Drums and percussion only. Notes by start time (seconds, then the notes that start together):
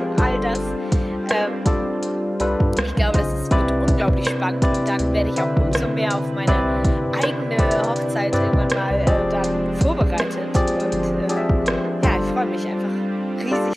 0.18 kick, closed hi-hat
0.55 closed hi-hat
0.92 kick, closed hi-hat
1.29 cross-stick, closed hi-hat
1.66 kick, closed hi-hat
2.03 closed hi-hat
2.40 closed hi-hat
2.60 kick
2.77 cross-stick, closed hi-hat
2.97 kick
3.14 kick, closed hi-hat
3.51 kick, closed hi-hat
3.88 kick, closed hi-hat
4.08 kick
4.25 cross-stick, closed hi-hat
4.62 kick, closed hi-hat
4.74 closed hi-hat
4.87 closed hi-hat
4.99 closed hi-hat
5.36 closed hi-hat
5.57 kick
5.73 cross-stick, closed hi-hat
6.10 closed hi-hat
6.47 kick, closed hi-hat
6.85 kick, closed hi-hat
7.21 cross-stick, closed hi-hat
7.59 kick, closed hi-hat
7.71 closed hi-hat
7.84 closed hi-hat
7.96 closed hi-hat
8.33 closed hi-hat
8.53 kick
8.70 cross-stick, closed hi-hat
9.07 kick, closed hi-hat
9.44 closed hi-hat
9.81 kick, closed hi-hat
10.01 kick
10.18 cross-stick, closed hi-hat
10.55 kick, closed hi-hat
10.68 closed hi-hat
10.80 closed hi-hat
10.92 closed hi-hat
11.29 closed hi-hat
11.49 kick
11.66 cross-stick, closed hi-hat
12.03 kick, closed hi-hat